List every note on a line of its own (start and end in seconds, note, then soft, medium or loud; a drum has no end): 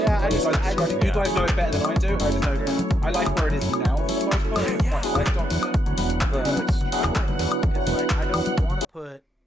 0.00 0.16 F#3 medium
0.00 0.16 B3 medium
0.00 0.16 D4 medium
0.00 0.16 E4 medium
0.00 0.17 B4 medium
0.00 4.81 C#5 medium
0.00 4.81 C#6 medium
0.07 0.15 E2 loud
0.07 kick loud
0.07 closed hi-hat medium
0.19 0.28 E1 soft
0.19 0.28 F#3 medium
0.19 0.28 B3 medium
0.19 0.28 D4 medium
0.19 0.29 E4 medium
0.19 0.29 C#5 loud
0.19 closed hi-hat soft
0.19 tambourine soft
0.30 0.38 E1 loud
0.30 0.63 F#3 medium
0.30 0.63 B3 medium
0.30 0.63 D4 medium
0.30 0.64 E4 medium
0.30 0.64 B4 medium
0.30 open hi-hat loud
0.30 high conga medium
0.42 closed hi-hat medium
0.42 tambourine medium
0.54 kick loud
0.54 clap loud
0.54 closed hi-hat medium
0.66 1.00 F#3 medium
0.66 1.00 B3 medium
0.66 1.00 D4 medium
0.66 1.00 E4 medium
0.66 1.00 B4 medium
0.66 closed hi-hat soft
0.78 0.85 E2 medium
0.78 open hi-hat loud
0.78 high woodblock medium
0.90 closed hi-hat medium
0.90 tambourine medium
0.90 high conga loud
1.01 1.09 F#2 loud
1.01 kick loud
1.01 closed hi-hat soft
1.13 closed hi-hat soft
1.13 tambourine soft
1.13 low conga medium
1.25 1.58 F#3 loud
1.25 1.58 A3 medium
1.25 1.58 C#4 medium
1.25 1.58 E4 medium
1.25 1.58 G#4 loud
1.25 open hi-hat loud
1.37 1.45 F#1 medium
1.37 closed hi-hat medium
1.37 tambourine medium
1.37 low conga loud
1.37 high woodblock medium
1.49 kick loud
1.49 clap loud
1.49 closed hi-hat medium
1.61 2.05 F#3 medium
1.61 2.05 A3 medium
1.61 2.05 C#4 medium
1.61 2.05 E4 medium
1.61 2.06 A4 medium
1.61 closed hi-hat soft
1.61 tambourine soft
1.61 high conga medium
1.61 low conga medium
1.73 1.80 F#2 medium
1.73 open hi-hat loud
1.84 closed hi-hat soft
1.84 tambourine medium
1.84 high woodblock medium
1.96 2.06 E2 soft
1.96 kick loud
1.96 closed hi-hat medium
2.08 2.15 E2 medium
2.08 2.17 F#3 medium
2.08 2.17 A3 medium
2.08 2.17 C#4 medium
2.08 2.18 E4 medium
2.08 2.18 B4 loud
2.08 closed hi-hat soft
2.20 2.48 F#1 loud
2.20 2.52 F#3 medium
2.20 2.53 A3 medium
2.20 2.53 C#4 medium
2.20 2.53 E4 medium
2.20 2.53 A4 medium
2.20 open hi-hat loud
2.20 high conga medium
2.32 closed hi-hat soft
2.32 tambourine medium
2.43 kick loud
2.43 clap loud
2.43 closed hi-hat medium
2.55 3.11 F#3 medium
2.55 3.11 A3 medium
2.55 3.12 C#4 medium
2.55 3.12 E4 medium
2.55 3.12 A4 medium
2.55 closed hi-hat soft
2.55 tambourine soft
2.67 2.82 C#3 medium
2.67 open hi-hat loud
2.79 closed hi-hat soft
2.79 tambourine medium
2.79 high conga loud
2.91 2.98 F#2 loud
2.91 kick loud
2.91 closed hi-hat soft
3.02 closed hi-hat soft
3.02 tambourine soft
3.02 low conga medium
3.14 3.47 F#3 medium
3.14 3.47 A3 loud
3.14 3.47 C#4 medium
3.14 3.47 E4 medium
3.14 3.47 G#4 loud
3.14 open hi-hat loud
3.26 3.33 F#1 medium
3.26 clap soft
3.26 closed hi-hat medium
3.26 tambourine medium
3.26 low conga medium
3.26 high woodblock medium
3.38 kick loud
3.38 clap loud
3.38 closed hi-hat soft
3.49 3.94 F#3 medium
3.49 3.94 A3 medium
3.49 3.94 C#4 medium
3.49 3.94 E4 medium
3.49 3.94 A4 medium
3.49 closed hi-hat soft
3.49 tambourine soft
3.49 high conga medium
3.49 low conga medium
3.62 3.69 F#2 medium
3.62 open hi-hat loud
3.73 closed hi-hat soft
3.73 tambourine medium
3.73 high woodblock medium
3.85 kick loud
3.85 closed hi-hat medium
3.97 4.06 F#3 medium
3.97 4.06 A3 medium
3.97 4.07 C#4 medium
3.97 4.07 E4 medium
3.97 4.07 B4 loud
3.97 closed hi-hat soft
4.09 4.41 F#3 medium
4.09 4.42 A3 medium
4.09 4.42 C#4 medium
4.09 4.42 E4 medium
4.09 4.42 A4 medium
4.09 open hi-hat loud
4.09 high conga medium
4.20 closed hi-hat soft
4.20 tambourine medium
4.32 kick loud
4.32 clap loud
4.32 closed hi-hat medium
4.44 4.78 F#3 medium
4.44 4.78 A3 medium
4.44 4.78 C#4 medium
4.44 4.78 E4 medium
4.44 4.78 A4 medium
4.44 closed hi-hat soft
4.44 tambourine soft
4.56 4.64 F#2 medium
4.56 open hi-hat loud
4.56 high woodblock medium
4.68 closed hi-hat medium
4.68 tambourine medium
4.68 high conga medium
4.80 4.87 E2 loud
4.80 8.85 F#5 medium
4.80 8.85 F#6 medium
4.80 kick loud
4.80 closed hi-hat soft
4.92 closed hi-hat soft
4.92 tambourine soft
4.92 low conga loud
5.03 5.36 F#3 loud
5.03 5.36 B3 medium
5.03 5.36 D4 medium
5.03 5.36 E4 medium
5.03 5.36 G#4 loud
5.03 open hi-hat loud
5.15 5.22 E1 medium
5.15 closed hi-hat medium
5.15 tambourine medium
5.15 low conga medium
5.15 high woodblock medium
5.27 kick loud
5.27 clap loud
5.27 closed hi-hat medium
5.39 5.83 F#3 medium
5.39 5.83 B3 medium
5.39 5.83 D4 medium
5.39 5.84 E4 medium
5.39 5.84 B4 medium
5.39 closed hi-hat soft
5.39 tambourine soft
5.39 high conga medium
5.39 low conga medium
5.50 5.58 E2 medium
5.50 open hi-hat loud
5.63 closed hi-hat medium
5.63 tambourine medium
5.63 high woodblock medium
5.74 5.84 D2 soft
5.74 kick loud
5.74 closed hi-hat medium
5.86 5.93 D2 medium
5.86 5.95 F#3 medium
5.86 5.95 B3 medium
5.86 5.95 D4 medium
5.86 5.96 E4 medium
5.86 5.96 C#5 loud
5.86 closed hi-hat soft
5.86 tambourine soft
5.97 6.26 E1 loud
5.97 6.30 F#3 medium
5.97 6.30 B3 medium
5.97 6.31 D4 medium
5.97 6.31 E4 medium
5.97 6.31 B4 medium
5.97 open hi-hat loud
5.97 high conga medium
6.09 closed hi-hat soft
6.09 tambourine medium
6.21 kick loud
6.21 clap loud
6.21 closed hi-hat medium
6.33 6.89 F#3 medium
6.33 6.89 B3 medium
6.33 6.90 D4 medium
6.33 6.90 E4 medium
6.33 6.90 B4 medium
6.33 closed hi-hat soft
6.33 tambourine soft
6.45 6.60 C#3 medium
6.45 open hi-hat loud
6.56 closed hi-hat soft
6.56 tambourine medium
6.56 high conga medium
6.69 6.76 E2 loud
6.69 kick loud
6.69 closed hi-hat medium
6.81 closed hi-hat soft
6.81 tambourine soft
6.81 low conga medium
6.92 7.25 F#3 loud
6.92 7.25 B3 medium
6.92 7.25 D4 medium
6.92 7.25 E4 medium
6.92 7.25 G#4 loud
6.92 open hi-hat loud
7.04 7.11 E1 medium
7.04 clap soft
7.04 closed hi-hat medium
7.04 tambourine medium
7.04 low conga medium
7.04 high woodblock medium
7.15 kick loud
7.15 clap loud
7.15 closed hi-hat medium
7.15 tambourine medium
7.28 7.72 F#3 medium
7.28 7.72 B3 medium
7.28 7.72 D4 medium
7.28 7.72 E4 medium
7.28 7.73 B4 medium
7.28 closed hi-hat soft
7.28 tambourine soft
7.28 high conga medium
7.28 low conga medium
7.39 7.47 E2 medium
7.39 open hi-hat loud
7.52 closed hi-hat soft
7.52 tambourine medium
7.52 high woodblock medium
7.63 7.71 E2 loud
7.63 kick loud
7.63 closed hi-hat medium
7.75 7.84 E1 soft
7.75 7.84 F#3 medium
7.75 7.84 B3 medium
7.75 7.85 D4 medium
7.75 7.85 E4 medium
7.75 7.85 C#5 loud
7.75 closed hi-hat soft
7.75 tambourine soft
7.87 7.94 E1 loud
7.87 8.19 F#3 medium
7.87 8.20 B3 medium
7.87 8.20 D4 medium
7.87 8.20 E4 medium
7.87 8.20 B4 medium
7.87 open hi-hat loud
7.87 high conga medium
7.99 closed hi-hat medium
7.99 tambourine medium
8.10 kick loud
8.10 clap loud
8.10 closed hi-hat medium
8.22 8.56 F#3 medium
8.22 8.56 B3 medium
8.22 8.56 D4 medium
8.22 8.56 E4 medium
8.22 8.56 B4 medium
8.22 closed hi-hat soft
8.22 tambourine soft
8.34 8.41 E2 medium
8.34 open hi-hat loud
8.34 high woodblock medium
8.46 closed hi-hat medium
8.46 tambourine medium
8.46 high conga medium
8.58 8.65 F#2 loud
8.58 kick loud
8.58 closed hi-hat soft
8.70 closed hi-hat soft
8.70 tambourine soft
8.70 low conga medium
8.81 8.85 F#3 loud
8.81 8.85 A3 medium
8.81 8.85 C#4 loud
8.81 8.85 E4 loud
8.81 8.85 G#4 loud
8.81 open hi-hat loud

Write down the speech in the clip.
Yeah, From the way I you just- guys have I described just- it, you guys know it better than I do. I just know Yeah. I like where it is now for the most part. Ah, I yeah, quite like I- Doctor. I'm But- actually like struggling though because like I don't want to put